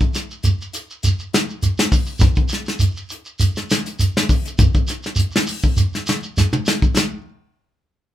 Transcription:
0.00 kick medium
0.00 shekere soft
0.14 snare soft
0.14 closed hi-hat medium
0.14 shekere medium
0.31 shekere soft
0.43 closed hi-hat medium
0.43 shekere medium
0.61 shekere soft
0.73 closed hi-hat medium
0.73 shekere medium
0.90 shekere soft
1.03 closed hi-hat medium
1.03 shekere medium
1.19 shekere soft
1.33 snare medium
1.33 closed hi-hat medium
1.33 shekere medium
1.49 shekere soft
1.62 closed hi-hat medium
1.62 shekere medium
1.78 snare medium
1.78 shekere soft
1.92 kick medium
1.92 open hi-hat medium
1.92 shekere medium
2.06 shekere soft
2.19 kick medium
2.19 snare soft
2.19 closed hi-hat medium
2.19 shekere medium
2.36 kick medium
2.36 shekere soft
2.49 closed hi-hat medium
2.49 shekere medium
2.53 snare soft
2.66 snare soft
2.66 shekere soft
2.79 closed hi-hat medium
2.79 shekere medium
2.96 shekere soft
3.10 closed hi-hat medium
3.10 shekere medium
3.25 shekere soft
3.40 closed hi-hat medium
3.40 shekere loud
3.56 snare soft
3.56 shekere soft
3.70 snare medium
3.70 closed hi-hat medium
3.70 shekere medium
3.86 closed hi-hat medium
3.86 shekere soft
3.99 closed hi-hat medium
3.99 shekere medium
4.17 snare medium
4.17 shekere soft
4.29 kick medium
4.29 open hi-hat medium
4.29 shekere medium
4.45 closed hi-hat medium
4.45 shekere soft
4.59 kick medium
4.59 closed hi-hat medium
4.59 shekere medium
4.74 kick medium
4.74 shekere soft
4.88 snare soft
4.88 closed hi-hat medium
4.88 shekere medium
5.03 snare soft
5.03 shekere soft
5.16 closed hi-hat medium
5.16 shekere medium
5.31 shekere soft
5.36 snare medium
5.47 open hi-hat medium
5.47 shekere medium
5.63 kick medium
5.63 shekere soft
5.77 closed hi-hat medium
5.77 shekere medium
5.93 snare soft
5.93 shekere soft
6.06 snare medium
6.06 closed hi-hat medium
6.06 shekere medium
6.23 shekere soft
6.37 snare soft
6.37 shekere medium
6.53 mid tom medium
6.53 shekere soft
6.66 snare medium
6.66 shekere medium
6.82 kick medium
6.82 shekere soft
6.96 snare medium
6.96 shekere loud

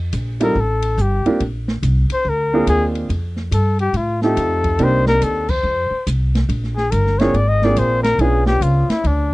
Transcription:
0.00 0.11 F2 medium
0.13 0.54 A#1 medium
0.13 kick soft
0.13 hi-hat pedal medium
0.13 ride medium
0.40 0.54 G3 medium
0.40 0.54 C4 medium
0.40 0.54 D#4 medium
0.40 0.54 F4 medium
0.40 0.55 A4 medium
0.40 0.62 A#4 medium
0.40 ride medium
0.55 0.97 A1 medium
0.55 kick soft
0.60 1.03 A4 medium
0.82 ride medium
0.98 1.23 G1 medium
0.98 1.27 G4 medium
0.98 kick soft
0.98 hi-hat pedal medium
1.26 1.39 A#3 medium
1.26 1.39 C4 medium
1.26 1.39 D4 medium
1.26 1.40 F4 medium
1.26 1.40 G4 medium
1.26 muted upright bass stroke soft
1.26 ride soft
1.40 1.81 A#1 medium
1.40 kick soft
1.40 ride medium
1.68 snare medium
1.83 2.08 C2 medium
1.83 kick soft
1.83 hi-hat pedal medium
1.83 ride medium
2.10 2.30 C5 medium
2.10 muted upright bass stroke soft
2.10 ride medium
2.25 2.66 D2 medium
2.25 kick soft
2.29 2.69 A#4 medium
2.53 3.07 A#3 medium
2.53 3.07 C4 medium
2.53 3.08 D4 medium
2.53 3.08 F4 medium
2.53 3.08 G#4 medium
2.67 3.08 D#2 loud
2.67 2.85 G#4 medium
2.67 kick soft
2.67 hi-hat pedal medium
2.67 ride medium
2.95 ride soft
3.09 3.51 F2 medium
3.09 kick soft
3.09 ride medium
3.36 snare soft
3.51 3.93 G2 medium
3.51 3.79 A4 medium
3.51 kick soft
3.51 hi-hat pedal medium
3.51 ride medium
3.79 3.98 G4 medium
3.79 ride soft
3.93 4.35 A2 medium
3.93 4.22 F4 medium
3.93 kick soft
3.93 ride medium
4.21 4.77 A3 medium
4.21 4.77 C4 medium
4.21 4.77 D#4 medium
4.21 4.78 F4 medium
4.21 4.78 G4 medium
4.21 4.85 A4 medium
4.21 snare soft
4.37 4.78 F2 medium
4.37 kick soft
4.37 hi-hat pedal medium
4.37 ride medium
4.64 kick medium
4.64 ride soft
4.79 5.20 C2 medium
4.79 5.44 A#3 medium
4.79 5.44 C4 medium
4.79 5.44 D4 medium
4.79 5.44 D#4 medium
4.79 5.44 G4 medium
4.79 kick soft
4.79 ride medium
4.84 5.08 C5 medium
5.06 5.25 A#4 loud
5.06 snare medium
5.21 5.63 D#2 medium
5.21 5.51 A4 medium
5.21 kick soft
5.21 hi-hat pedal medium
5.21 ride medium
5.48 6.07 C5 medium
5.48 kick medium
5.48 crash medium
5.63 5.89 F2 medium
5.90 muted upright bass stroke soft
6.07 6.48 C2 medium
6.07 kick soft
6.07 hi-hat pedal medium
6.07 ride medium
6.35 snare medium
6.35 ride soft
6.49 6.90 A#1 medium
6.49 ride medium
6.64 snare soft
6.77 6.93 G#4 medium
6.77 snare soft
6.91 7.33 G1 medium
6.91 7.20 A#4 medium
6.91 kick soft
6.91 hi-hat pedal medium
6.91 ride medium
7.07 snare soft
7.19 7.33 A#3 medium
7.19 7.34 C4 medium
7.19 7.34 D4 medium
7.19 7.34 F4 medium
7.19 7.34 G#4 medium
7.19 7.37 C#5 medium
7.19 snare soft
7.19 ride soft
7.34 7.75 G#1 medium
7.34 7.50 D5 medium
7.34 ride medium
7.48 7.66 D#5 medium
7.62 8.17 A#3 medium
7.62 8.18 C4 medium
7.62 8.17 D4 medium
7.62 8.18 F4 medium
7.62 8.18 G#4 medium
7.62 7.80 D5 medium
7.62 snare soft
7.76 8.18 A#1 loud
7.76 8.03 C5 medium
7.76 kick soft
7.76 hi-hat pedal medium
7.76 ride medium
8.03 8.22 A#4 loud
8.03 snare medium
8.03 ride soft
8.18 8.60 B1 medium
8.18 9.34 B3 medium
8.18 9.34 C#4 medium
8.18 9.34 D4 medium
8.18 9.34 F4 medium
8.18 8.46 G#4 medium
8.18 9.34 G#4 medium
8.18 ride medium
8.46 8.64 G4 medium
8.46 snare medium
8.61 8.87 C#2 medium
8.61 8.91 F4 medium
8.61 kick soft
8.61 hi-hat pedal medium
8.61 ride medium
8.88 9.08 E4 medium
8.88 muted upright bass stroke soft
8.88 snare medium
8.88 ride medium
9.04 9.34 D2 medium
9.04 9.33 D4 medium
9.04 kick soft
9.04 ride medium

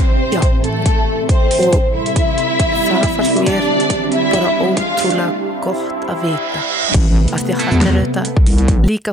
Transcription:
0.00 1.71 A2 medium
0.00 1.71 E3 medium
0.00 0.56 C4 medium
0.00 0.69 C4 medium
0.00 1.71 C4 medium
0.00 0.69 G4 medium
0.00 2.43 A4 loud
0.00 0.56 C5 loud
0.00 0.69 D5 medium
0.00 4.16 E5 medium
0.00 riser medium
0.32 closed hi-hat medium
0.42 kick medium
0.42 closed hi-hat medium
0.57 2.42 C6 medium
0.64 1.21 A3 medium
0.64 1.21 A4 loud
0.64 closed hi-hat medium
0.86 kick loud
0.86 closed hi-hat medium
1.29 1.86 C4 medium
1.29 1.86 C5 loud
1.29 kick loud
1.29 closed hi-hat medium
1.51 open hi-hat medium
1.63 closed hi-hat medium
1.73 3.45 C3 medium
1.73 6.90 G3 medium
1.73 4.15 C4 medium
1.73 3.45 E4 medium
1.73 kick medium
1.73 closed hi-hat medium
1.89 5.20 G4 medium
1.89 5.20 D5 medium
1.94 3.38 E4 medium
1.94 3.38 E5 loud
2.06 closed hi-hat medium
2.16 kick loud
2.16 closed hi-hat medium
2.38 closed hi-hat medium
2.60 kick loud
2.60 closed hi-hat medium
3.03 kick loud
3.03 closed hi-hat medium
3.25 open hi-hat loud
3.36 closed hi-hat medium
3.46 5.19 D3 medium
3.46 5.19 C4 medium
3.46 4.04 D4 medium
3.46 5.20 D4 medium
3.46 4.04 D5 loud
3.46 kick loud
3.46 closed hi-hat medium
3.80 closed hi-hat medium
3.90 kick loud
3.90 closed hi-hat medium
4.12 4.69 E4 medium
4.12 4.69 E5 loud
4.12 closed hi-hat medium
4.33 kick loud
4.33 closed hi-hat medium
4.77 5.20 F4 medium
4.77 5.20 F5 medium
4.77 kick loud
4.77 closed hi-hat medium
4.99 open hi-hat loud
5.10 closed hi-hat medium
5.20 6.93 C3 medium
5.20 6.93 E4 medium
6.07 reverse cymbal medium
6.94 7.26 A1 loud
6.94 8.88 C3 medium
6.94 8.88 A3 medium
6.94 8.88 B3 medium
6.94 kick loud
6.94 closed hi-hat medium
6.94 crash loud
7.28 closed hi-hat medium
7.38 closed hi-hat medium
7.59 7.76 A3 medium
7.59 7.76 E4 medium
7.59 7.76 A4 medium
7.59 closed hi-hat medium
7.59 shaker medium
7.71 8.01 E2 loud
7.71 shaker medium
7.81 snare loud
7.81 closed hi-hat medium
8.25 closed hi-hat medium
8.37 kick loud
8.47 8.88 C2 loud
8.47 open hi-hat loud
8.58 closed hi-hat medium
8.68 kick loud
8.68 closed hi-hat medium

